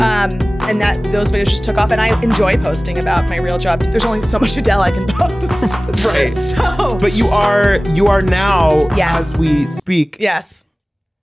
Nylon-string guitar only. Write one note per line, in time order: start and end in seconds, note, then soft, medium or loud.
0.00 0.38 F#4 medium
0.40 0.60 G4 medium
0.61 0.81 B4 medium
0.83 1.02 A4 medium
1.04 1.44 G4 medium
1.47 1.66 A4 medium
1.68 1.87 G4 medium
1.89 2.09 F#4 medium
2.11 2.30 E4 medium
2.32 2.62 D#4 medium
2.64 2.94 E4 medium
2.96 3.15 F#4 medium
3.17 3.36 E4 loud
3.38 3.78 F#4 medium
3.81 4.00 G4 loud
4.02 4.21 B4 medium
4.23 4.43 A4 medium
4.44 4.84 G4 medium
4.87 5.07 B4 medium
5.08 5.28 A4 medium
5.30 5.49 G4 medium
5.51 5.70 F#4 medium
5.72 6.03 D#4 loud
6.04 6.34 E4 medium
6.36 6.56 F#4 medium
6.57 6.77 E4 medium
6.79 7.19 F#4 medium
7.21 7.41 G4 medium
7.42 7.62 B4 medium
7.64 7.83 A4 medium
7.85 8.25 G4 medium
8.28 8.47 A4 medium
8.49 8.68 G4 medium
8.70 8.90 F#4 medium
8.92 9.11 E4 medium
9.13 9.43 D#4 medium
9.45 9.75 E4 medium
9.77 9.80 F#4 medium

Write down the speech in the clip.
Um, and that those videos just took off, and I enjoy posting about my real job. There's only so much Adele I can post. Right. So, But you are you are now Yes. as we speak yes,